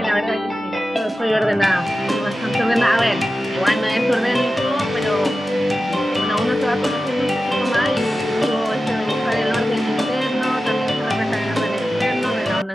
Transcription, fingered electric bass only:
X:1
M:7/8
L:1/16
Q:1/4=133
K:G
V:1 name="Fingered electric bass" clef=bass
z12 z2 | C,,2 z C,,2 C,, z C,,2 z C, z C, z | C,,2 z C,,2 C,, z C,,2 z C, z C, z | G,,,2 z G,,,2 G,,, z G,,,2 z G,, z G,, z |
G,,,2 z G,,,2 G,,, z G,,,2 z G,, z G,, z | D,,2 z D,,2 D,, z D,,2 z D, z D, z | D,,2 z D,,2 D,, z D,,2 z D, z D, z | A,,,2 z A,,,2 A,,, z A,,,2 z A,, z A,,, z |]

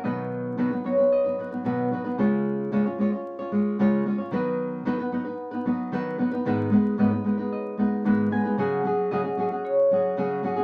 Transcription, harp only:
X:1
M:4/4
L:1/8
Q:1/4=112
K:Cblyd
V:1 name="Harp"
^d2 z _d ^d3 z | z8 | z8 | z2 e2 e3 a |
g2 e2 d2 z2 |]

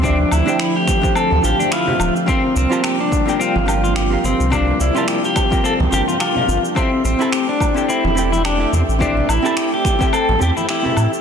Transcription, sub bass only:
X:1
M:4/4
L:1/16
Q:"Swing 16ths" 1/4=107
K:Cmix
V:1 name="Sub bass" clef=bass
D,, z D,, z6 D,, A,,, z3 D,,, z | z2 C,, z6 G,,,4 z G,,, C,,- | C,, z C,, z6 C,, G,,, z3 G,,, z | z2 A,,, z6 E,,,4 z E,, A,,,- |
A,,, z A,,, z6 A,,, E,, z3 A,, z |]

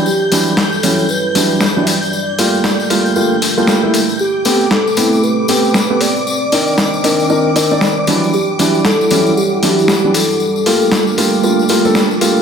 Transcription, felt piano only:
X:1
M:4/4
L:1/16
Q:"Swing 16ths" 1/4=116
K:Ephr
V:1 name="Felt piano"
z2 [E,^F,G,D] z3 [E,F,G,^C] z3 [E,F,G,D]2 z [E,F,G,D] z2 | z2 [G,A,_B,F]4 [G,A,B,F]2 [G,A,B,F] z2 [G,A,B,F]2 [G,A,B,E] z2 | z2 [A,B,CG] z3 [A,B,CE] z3 [A,B,CG]2 z [A,B,CG] z2 | z2 [CD_E_B]4 [CDEB]2 [CDEB] z [CDEB] [CDEd] z2 [=E,^F,G,D]2 |
z2 [E,^F,G,D] z3 [E,F,G,^C] z3 [E,F,G,D]2 z [E,F,G,D] z2 | z2 [G,A,_B,F]4 [G,A,B,F]2 [G,A,B,F] z [G,A,B,F] [G,A,B,A] z2 [G,A,B,F]2 |]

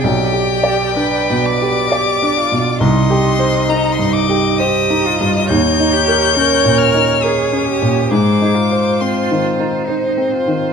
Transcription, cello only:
X:1
M:3/4
L:1/8
Q:1/4=68
K:Cm
V:1 name="Cello"
G2 =B2 G F | E2 E2 G F | E G B2 A G | A F3 E F |]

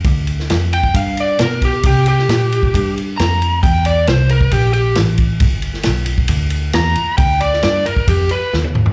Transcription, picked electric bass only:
X:1
M:4/4
L:1/8
Q:1/4=134
K:C
V:1 name="Picked electric bass" clef=bass
D,,2 F,,2 G,,2 B,,2 | C,2 _B,,2 G,,2 F,,2 | E,,2 C,,2 _B,,,2 A,,,2 | G,,,2 B,,,2 D,,2 E,, z |
D,,2 G,, z F,, z _E,,2 |]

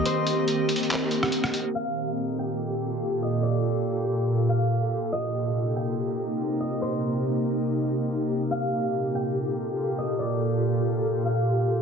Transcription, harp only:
X:1
M:4/4
L:1/8
Q:1/4=142
K:Gm
V:1 name="Harp"
c6 z2 | f3 g4 e | d4- d f z2 | e3 g4 e |
c6 z2 | f3 g4 e | d4- d f z2 |]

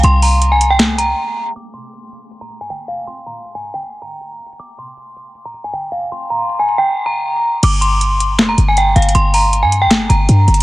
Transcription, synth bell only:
X:1
M:4/4
L:1/16
Q:1/4=158
K:Gphr
V:1 name="Synth bell"
c'2 b3 a2 g z2 b6 | d'2 c'6- c' b2 a g2 f2 | c'2 b3 a2 g z2 b6 | d'2 c'6- c' b2 a g2 f2 |
c'2 b3 a2 g z2 b6 | d'2 c'6- c' b2 a g2 f2 | c'2 b3 a2 g z2 b6 |]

